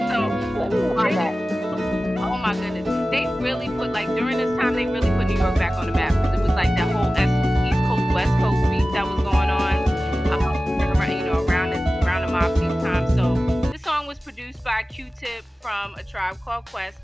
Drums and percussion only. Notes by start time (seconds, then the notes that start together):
5.02 kick, cross-stick, closed hi-hat
5.28 cross-stick, closed hi-hat
5.41 kick
5.56 kick, cross-stick, closed hi-hat
5.82 cross-stick, closed hi-hat
5.95 kick, cross-stick
6.10 kick, closed hi-hat
6.24 cross-stick
6.37 closed hi-hat
6.48 kick, cross-stick, closed hi-hat
6.64 kick, closed hi-hat
6.78 cross-stick, closed hi-hat
6.90 closed hi-hat
7.03 kick, cross-stick
7.18 kick, cross-stick, closed hi-hat
7.43 cross-stick, closed hi-hat
7.56 kick, closed hi-hat
7.71 kick, cross-stick, closed hi-hat
7.98 cross-stick, closed hi-hat
8.10 kick, cross-stick
8.25 kick, closed hi-hat
8.39 cross-stick
8.51 closed hi-hat
8.64 kick, cross-stick, closed hi-hat
8.79 kick, closed hi-hat
8.93 cross-stick, closed hi-hat
9.05 closed hi-hat
9.18 kick, cross-stick
9.33 kick, cross-stick, closed hi-hat
9.59 cross-stick, closed hi-hat
9.71 kick
9.86 kick, cross-stick, closed hi-hat
10.13 cross-stick, closed hi-hat
10.25 kick, cross-stick
10.40 kick, closed hi-hat
10.55 cross-stick
10.67 closed hi-hat
10.79 kick, cross-stick, closed hi-hat
10.94 kick, closed hi-hat
11.08 cross-stick, closed hi-hat
11.20 closed hi-hat
11.33 kick, cross-stick
11.48 kick, cross-stick, closed hi-hat
11.74 cross-stick, closed hi-hat
11.87 kick, closed hi-hat
12.02 kick, cross-stick, closed hi-hat
12.28 cross-stick, closed hi-hat
12.40 kick, cross-stick
12.55 kick, closed hi-hat
12.69 cross-stick
12.82 closed hi-hat
12.94 kick, cross-stick, closed hi-hat
13.09 kick, closed hi-hat
13.23 cross-stick, closed hi-hat
13.35 closed hi-hat
13.48 kick, cross-stick
13.63 kick, cross-stick, closed hi-hat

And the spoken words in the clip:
So Let me rewind that. Oh my goodness. They really put like during this time they really put New York back on the map because it was like that whole East Coast West Coast beef that was going on. Mhm. Um, you know, around this around the Mobb Deep time. So this song was produced by Q-Tip from a tribe called Quest.